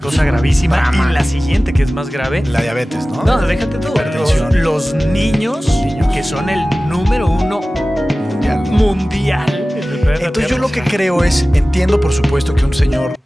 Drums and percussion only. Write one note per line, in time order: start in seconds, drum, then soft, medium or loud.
0.02 shaker soft
0.15 kick medium
0.15 closed hi-hat medium
0.15 shaker soft
0.37 shaker soft
0.50 kick loud
0.50 shaker medium
0.72 shaker medium
0.85 closed hi-hat medium
0.85 shaker medium
1.20 snare loud
1.20 shaker medium
1.42 shaker soft
1.53 kick medium
1.53 closed hi-hat medium
1.53 shaker soft
1.75 kick loud
1.87 shaker medium
2.10 shaker soft
2.24 closed hi-hat medium
2.24 shaker medium
2.44 shaker soft
2.58 snare loud
2.58 shaker medium
2.78 shaker soft
2.91 closed hi-hat medium
2.91 shaker soft
3.13 shaker soft
3.25 kick loud
3.25 shaker medium
3.48 shaker soft
3.60 closed hi-hat medium
3.60 shaker medium
3.81 shaker soft
3.95 snare medium
3.95 shaker medium
4.17 shaker soft
4.29 kick loud
4.29 closed hi-hat medium
4.29 shaker soft
4.51 kick loud
4.51 shaker soft
4.63 shaker medium
4.86 shaker medium
5.00 closed hi-hat medium
5.00 shaker medium
5.20 shaker soft
5.33 snare loud
5.33 shaker medium
5.54 shaker soft
5.67 kick medium
5.67 closed hi-hat medium
5.67 shaker soft
5.89 shaker soft
6.01 kick loud
6.01 shaker medium
6.23 shaker medium
6.36 closed hi-hat medium
6.36 shaker medium
6.71 snare loud
6.71 shaker medium
6.93 shaker soft
7.05 kick medium
7.05 closed hi-hat medium
7.05 shaker medium
7.27 kick loud
7.39 shaker medium
7.61 shaker soft
7.76 closed hi-hat medium
7.76 shaker medium
7.96 shaker soft
8.09 snare loud
8.09 shaker medium
8.30 shaker soft
8.43 closed hi-hat medium
8.43 shaker soft
8.65 shaker medium
8.77 kick loud
8.77 shaker medium
8.99 shaker medium
9.12 closed hi-hat medium
9.12 shaker medium
9.47 snare loud
9.47 shaker medium
9.69 shaker soft
9.82 closed hi-hat medium
9.82 shaker medium
10.03 kick loud
10.15 shaker medium
10.38 shaker soft
10.52 closed hi-hat medium
10.52 shaker medium
10.72 shaker soft
10.86 snare loud
10.86 shaker medium
11.06 shaker soft
11.19 kick medium
11.19 closed hi-hat medium
11.19 shaker soft
11.41 shaker medium
11.53 kick loud
11.53 shaker medium
11.76 shaker medium
11.88 closed hi-hat medium
11.88 shaker medium
12.24 snare loud
12.24 shaker medium
12.46 shaker soft
12.57 kick medium
12.57 closed hi-hat medium
12.57 shaker medium
12.79 kick loud
12.92 shaker medium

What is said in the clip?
cosa gravísima. drama. Y la siguiente, que es más grave, La diabetes, ¿no? no, déjate tú, los, los niños, Los niños. que son el número uno Mundial, ¿no? mundial en el planeta. Entonces yo lo que creo es, entiendo por supuesto que un señor